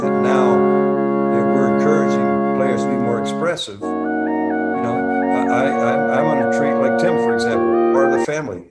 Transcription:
0, 0, Header, 1, 6, 480
1, 0, Start_track
1, 0, Key_signature, 6, "major"
1, 0, Tempo, 943396
1, 9, Time_signature, 4, 2, 24, 8
1, 2409, Tempo, 988468
1, 2889, Tempo, 913242
1, 3369, Tempo, 872093
1, 4255, End_track
2, 0, Start_track
2, 0, Title_t, "Oboe"
2, 0, Program_c, 0, 68
2, 19, Note_on_c, 0, 73, 56
2, 480, Note_off_c, 0, 73, 0
2, 491, Note_on_c, 0, 73, 61
2, 1750, Note_off_c, 0, 73, 0
2, 1945, Note_on_c, 0, 73, 49
2, 2060, Note_on_c, 0, 78, 43
2, 2068, Note_off_c, 0, 73, 0
2, 2172, Note_on_c, 0, 82, 50
2, 2180, Note_off_c, 0, 78, 0
2, 2293, Note_on_c, 0, 78, 45
2, 2300, Note_off_c, 0, 82, 0
2, 2410, Note_on_c, 0, 73, 47
2, 2418, Note_off_c, 0, 78, 0
2, 2526, Note_on_c, 0, 78, 43
2, 2533, Note_off_c, 0, 73, 0
2, 2647, Note_on_c, 0, 82, 47
2, 2654, Note_off_c, 0, 78, 0
2, 2767, Note_on_c, 0, 78, 44
2, 2774, Note_off_c, 0, 82, 0
2, 2883, Note_off_c, 0, 78, 0
2, 2886, Note_on_c, 0, 73, 53
2, 3010, Note_on_c, 0, 78, 48
2, 3018, Note_off_c, 0, 73, 0
2, 3132, Note_on_c, 0, 82, 51
2, 3140, Note_off_c, 0, 78, 0
2, 3253, Note_on_c, 0, 78, 47
2, 3261, Note_off_c, 0, 82, 0
2, 3370, Note_on_c, 0, 73, 51
2, 3379, Note_off_c, 0, 78, 0
2, 3486, Note_on_c, 0, 78, 49
2, 3494, Note_off_c, 0, 73, 0
2, 3606, Note_on_c, 0, 82, 57
2, 3614, Note_off_c, 0, 78, 0
2, 3731, Note_on_c, 0, 78, 52
2, 3739, Note_off_c, 0, 82, 0
2, 3851, Note_off_c, 0, 78, 0
2, 3855, Note_on_c, 0, 73, 56
2, 3975, Note_on_c, 0, 75, 52
2, 3983, Note_off_c, 0, 73, 0
2, 4094, Note_on_c, 0, 79, 54
2, 4102, Note_off_c, 0, 75, 0
2, 4205, Note_on_c, 0, 82, 54
2, 4213, Note_off_c, 0, 79, 0
2, 4255, Note_off_c, 0, 82, 0
2, 4255, End_track
3, 0, Start_track
3, 0, Title_t, "Flute"
3, 0, Program_c, 1, 73
3, 11, Note_on_c, 1, 77, 54
3, 475, Note_off_c, 1, 77, 0
3, 484, Note_on_c, 1, 77, 58
3, 1747, Note_off_c, 1, 77, 0
3, 1943, Note_on_c, 1, 78, 49
3, 3834, Note_off_c, 1, 78, 0
3, 3859, Note_on_c, 1, 79, 58
3, 4255, Note_off_c, 1, 79, 0
3, 4255, End_track
4, 0, Start_track
4, 0, Title_t, "French horn"
4, 0, Program_c, 2, 60
4, 13, Note_on_c, 2, 66, 86
4, 489, Note_on_c, 2, 65, 67
4, 497, Note_off_c, 2, 66, 0
4, 1702, Note_off_c, 2, 65, 0
4, 1943, Note_on_c, 2, 63, 72
4, 2408, Note_on_c, 2, 61, 59
4, 2415, Note_off_c, 2, 63, 0
4, 2888, Note_on_c, 2, 73, 69
4, 2896, Note_off_c, 2, 61, 0
4, 3610, Note_on_c, 2, 70, 82
4, 3618, Note_off_c, 2, 73, 0
4, 3851, Note_off_c, 2, 70, 0
4, 3854, Note_on_c, 2, 65, 92
4, 4255, Note_off_c, 2, 65, 0
4, 4255, End_track
5, 0, Start_track
5, 0, Title_t, "Clarinet"
5, 0, Program_c, 3, 71
5, 12, Note_on_c, 3, 56, 60
5, 476, Note_off_c, 3, 56, 0
5, 489, Note_on_c, 3, 56, 60
5, 1749, Note_off_c, 3, 56, 0
5, 1941, Note_on_c, 3, 58, 51
5, 4255, Note_off_c, 3, 58, 0
5, 4255, End_track
6, 0, Start_track
6, 0, Title_t, "Bassoon"
6, 0, Program_c, 4, 70
6, 10, Note_on_c, 4, 49, 61
6, 1747, Note_off_c, 4, 49, 0
6, 1943, Note_on_c, 4, 42, 52
6, 2892, Note_on_c, 4, 46, 56
6, 2900, Note_off_c, 4, 42, 0
6, 3849, Note_off_c, 4, 46, 0
6, 3853, Note_on_c, 4, 39, 64
6, 4255, Note_off_c, 4, 39, 0
6, 4255, End_track
0, 0, End_of_file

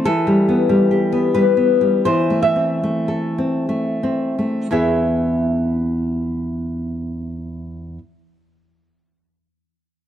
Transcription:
0, 0, Header, 1, 2, 480
1, 0, Start_track
1, 0, Tempo, 641026
1, 37, Time_signature, 3, 2, 24, 8
1, 997, Tempo, 700117
1, 1477, Tempo, 760456
1, 1957, Tempo, 878477
1, 2437, Tempo, 1030928
1, 2917, Tempo, 903614
1, 5770, End_track
2, 0, Start_track
2, 0, Title_t, "Nylon-string guitar"
2, 0, Program_c, 0, 24
2, 41, Note_on_c, 0, 69, 90
2, 45, Note_on_c, 0, 52, 56
2, 202, Note_on_c, 0, 55, 47
2, 364, Note_on_c, 0, 59, 40
2, 510, Note_off_c, 0, 55, 0
2, 519, Note_on_c, 0, 55, 51
2, 678, Note_off_c, 0, 59, 0
2, 681, Note_on_c, 0, 67, 42
2, 842, Note_on_c, 0, 59, 46
2, 969, Note_off_c, 0, 69, 0
2, 1003, Note_off_c, 0, 55, 0
2, 1006, Note_on_c, 0, 71, 59
2, 1011, Note_on_c, 0, 55, 46
2, 1152, Note_off_c, 0, 59, 0
2, 1160, Note_on_c, 0, 59, 41
2, 1317, Note_off_c, 0, 55, 0
2, 1326, Note_on_c, 0, 55, 44
2, 1398, Note_off_c, 0, 67, 0
2, 1454, Note_off_c, 0, 52, 0
2, 1463, Note_off_c, 0, 71, 0
2, 1481, Note_off_c, 0, 59, 0
2, 1483, Note_off_c, 0, 55, 0
2, 1490, Note_on_c, 0, 72, 81
2, 1496, Note_on_c, 0, 52, 56
2, 1648, Note_on_c, 0, 57, 42
2, 1709, Note_off_c, 0, 72, 0
2, 1725, Note_on_c, 0, 76, 62
2, 1809, Note_on_c, 0, 60, 40
2, 1974, Note_off_c, 0, 57, 0
2, 1981, Note_on_c, 0, 57, 46
2, 2115, Note_on_c, 0, 69, 38
2, 2274, Note_off_c, 0, 60, 0
2, 2280, Note_on_c, 0, 60, 38
2, 2440, Note_off_c, 0, 57, 0
2, 2445, Note_on_c, 0, 57, 34
2, 2600, Note_off_c, 0, 60, 0
2, 2606, Note_on_c, 0, 60, 34
2, 2765, Note_off_c, 0, 57, 0
2, 2770, Note_on_c, 0, 57, 33
2, 2846, Note_off_c, 0, 69, 0
2, 2903, Note_off_c, 0, 76, 0
2, 2905, Note_off_c, 0, 52, 0
2, 2920, Note_off_c, 0, 57, 0
2, 2920, Note_on_c, 0, 40, 46
2, 2922, Note_off_c, 0, 60, 0
2, 2922, Note_on_c, 0, 59, 36
2, 2924, Note_on_c, 0, 64, 35
2, 2926, Note_on_c, 0, 68, 38
2, 2929, Note_on_c, 0, 76, 45
2, 4655, Note_off_c, 0, 40, 0
2, 4656, Note_off_c, 0, 59, 0
2, 4660, Note_off_c, 0, 64, 0
2, 4660, Note_off_c, 0, 68, 0
2, 4660, Note_off_c, 0, 76, 0
2, 5770, End_track
0, 0, End_of_file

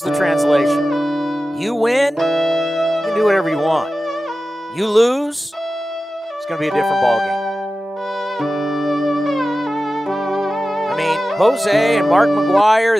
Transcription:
0, 0, Header, 1, 3, 480
1, 0, Start_track
1, 0, Tempo, 840336
1, 48, Time_signature, 2, 2, 24, 8
1, 1969, Tempo, 819672
1, 3889, Tempo, 835655
1, 7271, End_track
2, 0, Start_track
2, 0, Title_t, "Erhu"
2, 0, Program_c, 0, 110
2, 44, Note_on_c, 0, 74, 95
2, 527, Note_on_c, 0, 71, 76
2, 536, Note_off_c, 0, 74, 0
2, 890, Note_off_c, 0, 71, 0
2, 1252, Note_on_c, 0, 76, 97
2, 1735, Note_on_c, 0, 74, 86
2, 1743, Note_off_c, 0, 76, 0
2, 1962, Note_off_c, 0, 74, 0
2, 1965, Note_on_c, 0, 74, 72
2, 2013, Note_on_c, 0, 76, 67
2, 2022, Note_off_c, 0, 74, 0
2, 2052, Note_on_c, 0, 74, 70
2, 2061, Note_off_c, 0, 76, 0
2, 2100, Note_on_c, 0, 76, 70
2, 2109, Note_off_c, 0, 74, 0
2, 2148, Note_on_c, 0, 74, 72
2, 2157, Note_off_c, 0, 76, 0
2, 2201, Note_on_c, 0, 76, 65
2, 2210, Note_off_c, 0, 74, 0
2, 2245, Note_on_c, 0, 74, 86
2, 2254, Note_off_c, 0, 76, 0
2, 2461, Note_on_c, 0, 71, 73
2, 2469, Note_off_c, 0, 74, 0
2, 2818, Note_off_c, 0, 71, 0
2, 3188, Note_on_c, 0, 76, 79
2, 3589, Note_off_c, 0, 76, 0
2, 3608, Note_on_c, 0, 76, 64
2, 3643, Note_on_c, 0, 74, 83
2, 3652, Note_off_c, 0, 76, 0
2, 3876, Note_on_c, 0, 79, 98
2, 3885, Note_off_c, 0, 74, 0
2, 4366, Note_off_c, 0, 79, 0
2, 4612, Note_on_c, 0, 71, 88
2, 4853, Note_on_c, 0, 74, 84
2, 4862, Note_off_c, 0, 71, 0
2, 5344, Note_on_c, 0, 71, 78
2, 5353, Note_off_c, 0, 74, 0
2, 5580, Note_on_c, 0, 69, 87
2, 5588, Note_off_c, 0, 71, 0
2, 5818, Note_off_c, 0, 69, 0
2, 5822, Note_on_c, 0, 67, 81
2, 6061, Note_on_c, 0, 69, 79
2, 6070, Note_off_c, 0, 67, 0
2, 6299, Note_on_c, 0, 71, 91
2, 6307, Note_off_c, 0, 69, 0
2, 6526, Note_on_c, 0, 76, 91
2, 6534, Note_off_c, 0, 71, 0
2, 6774, Note_on_c, 0, 74, 92
2, 6783, Note_off_c, 0, 76, 0
2, 7010, Note_off_c, 0, 74, 0
2, 7019, Note_on_c, 0, 74, 89
2, 7250, Note_on_c, 0, 71, 93
2, 7259, Note_off_c, 0, 74, 0
2, 7271, Note_off_c, 0, 71, 0
2, 7271, End_track
3, 0, Start_track
3, 0, Title_t, "Hammered dulcimer"
3, 0, Program_c, 1, 15
3, 0, Note_on_c, 1, 52, 66
3, 32, Note_on_c, 1, 50, 63
3, 760, Note_off_c, 1, 52, 0
3, 1239, Note_on_c, 1, 52, 60
3, 1486, Note_off_c, 1, 50, 0
3, 2688, Note_off_c, 1, 52, 0
3, 3881, Note_on_c, 1, 55, 60
3, 4846, Note_on_c, 1, 50, 54
3, 5336, Note_off_c, 1, 55, 0
3, 5804, Note_on_c, 1, 55, 54
3, 6288, Note_off_c, 1, 50, 0
3, 6757, Note_on_c, 1, 50, 57
3, 7240, Note_off_c, 1, 55, 0
3, 7271, Note_off_c, 1, 50, 0
3, 7271, End_track
0, 0, End_of_file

